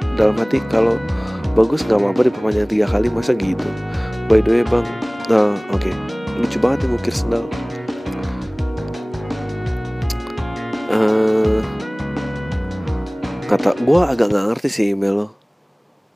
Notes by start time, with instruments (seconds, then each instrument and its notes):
0.00 analog synth pad D#3 F#3 B3, tine electric piano F#3 G#3 B3 D#4, alto saxophone G#4, muted slap bass stroke, kick, closed hi-hat
0.20 slap bass C#2, closed hi-hat
0.37 alto saxophone B4, muted clean electric guitar stroke, closed hi-hat
0.56 slap bass C#2, muted clean electric guitar stroke, closed hi-hat
0.73 alto saxophone B4, snare, closed hi-hat
0.91 closed hi-hat
1.09 slap bass F#2, muted clean electric guitar stroke, kick, closed hi-hat
1.27 muted clean electric guitar stroke, closed hi-hat
1.43 slap bass B1, analog synth pad C#3 D#4 A#4, tine electric piano C#4 D#4 F#4 A#4, kick, closed hi-hat
1.64 closed hi-hat
1.80 slap bass B1, clean electric guitar B3 C#4 D#4 A#4, snare, closed hi-hat
1.99 slap bass B2, closed hi-hat
2.16 snare, closed hi-hat
2.33 clean electric guitar B3 C#4 D#4 A#4, closed hi-hat
2.52 kick, closed hi-hat
2.70 muted clean electric guitar stroke, closed hi-hat
2.85 analog synth pad B2 G#3 F#4, tine electric piano B3 D#4 F#4 A#4, muted slap bass stroke, kick, closed hi-hat
3.05 slap bass G#1, closed hi-hat
3.23 muted clean electric guitar stroke, closed hi-hat
3.41 slap bass G#1, muted clean electric guitar stroke, closed hi-hat
3.59 alto saxophone F#4, snare, closed hi-hat
3.77 closed hi-hat
3.94 slap bass B1, muted clean electric guitar stroke, kick, closed hi-hat
4.12 muted clean electric guitar stroke, closed hi-hat
4.28 slap bass A#1, analog synth pad C#3 A#3 G#4, tine electric piano A#3 C#4 F4 G#4, alto saxophone G#4, kick, closed hi-hat
4.49 closed hi-hat
4.65 slap bass A#1, clean electric guitar A#3 C#4 F4 G#4, alto saxophone F4, kick, closed hi-hat
4.84 slap bass A#2, closed hi-hat
5.02 snare, closed hi-hat
5.20 clean electric guitar A#3 C#4 F4 A#4, closed hi-hat
5.38 alto saxophone F#4, closed hi-hat
5.56 muted clean electric guitar stroke, closed hi-hat
5.72 analog synth pad D#3 F#3 B3, tine electric piano F#3 G#3 B3 D#4, alto saxophone G#4, muted slap bass stroke, kick, closed hi-hat
5.91 slap bass C#2, closed hi-hat
6.09 alto saxophone A#4, muted clean electric guitar stroke, closed hi-hat
6.27 slap bass C#2, muted clean electric guitar stroke, closed hi-hat
6.44 alto saxophone B4, snare, closed hi-hat
6.63 closed hi-hat
6.80 slap bass F#2, muted clean electric guitar stroke, kick, closed hi-hat
6.98 muted clean electric guitar stroke, closed hi-hat
7.14 slap bass B1, analog synth pad C#3 D#4 A#4, tine electric piano C#4 D#4 F#4 A#4, kick, closed hi-hat
7.35 closed hi-hat
7.51 slap bass B1, clean electric guitar B3 C#4 D#4 A#4, snare, closed hi-hat
7.70 slap bass B2, closed hi-hat
7.88 snare, closed hi-hat
8.05 slap bass B1, clean electric guitar B3 C#4 D#4 A#4, closed hi-hat
8.23 kick, closed hi-hat
8.41 slap bass F#1, muted clean electric guitar stroke, closed hi-hat
8.57 analog synth pad B2 G#3 F#4, tine electric piano B3 D#4 F#4 A#4, kick, closed hi-hat
8.77 slap bass G#1, closed hi-hat
8.94 muted clean electric guitar stroke, closed hi-hat
9.13 slap bass G#1, muted clean electric guitar stroke, closed hi-hat
9.23 alto saxophone G#4
9.30 alto saxophone F#4, snare, closed hi-hat
9.49 closed hi-hat
9.66 slap bass B1, muted clean electric guitar stroke, kick, closed hi-hat
9.84 muted clean electric guitar stroke, closed hi-hat
10.01 slap bass A#1, analog synth pad C#3 A#3 G#4, tine electric piano A#3 C#4 F4 G#4, alto saxophone G#4, kick, closed hi-hat
10.20 closed hi-hat
10.37 slap bass A#1, clean electric guitar A#3 C#4 F4 G#4, alto saxophone F4, kick, closed hi-hat
10.56 slap bass A#2, closed hi-hat
10.73 snare, closed hi-hat
10.91 clean electric guitar A#3 C#4 F4 G#4, closed hi-hat
11.08 alto saxophone F#4, closed hi-hat
11.27 muted clean electric guitar stroke, closed hi-hat
11.43 analog synth pad D#3 F#3 B3, tine electric piano F#3 G#3 B3 D#4, alto saxophone G#4, muted slap bass stroke, kick, closed hi-hat
11.63 slap bass C#2, closed hi-hat
11.80 alto saxophone B4, muted clean electric guitar stroke, closed hi-hat
11.99 slap bass C#2, muted clean electric guitar stroke, closed hi-hat
12.16 alto saxophone B4, snare, closed hi-hat
12.36 closed hi-hat
12.52 slap bass F#2, muted clean electric guitar stroke, kick, closed hi-hat
12.70 muted clean electric guitar stroke, closed hi-hat
12.86 slap bass B1, analog synth pad C#3 D#4 A#4, tine electric piano C#4 D#4 F#4 A#4, kick, closed hi-hat
13.06 closed hi-hat
13.23 slap bass B1, clean electric guitar B3 C#4 D#4 A#4, snare, closed hi-hat
13.42 slap bass B2, closed hi-hat
13.59 snare, closed hi-hat
13.77 clean electric guitar B3 C#4 D#4 G#4, closed hi-hat
13.95 kick, closed hi-hat
14.13 muted clean electric guitar stroke, closed hi-hat
14.29 tine electric piano B3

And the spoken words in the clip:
Dalam hati kalau bagus nggak apa-apa diperpanjang tiga kali masa gitu. By the way bang, nah oke okay. lucu banget yang ngukir sendal. Uh, kata gue agak nggak ngerti sih email lo.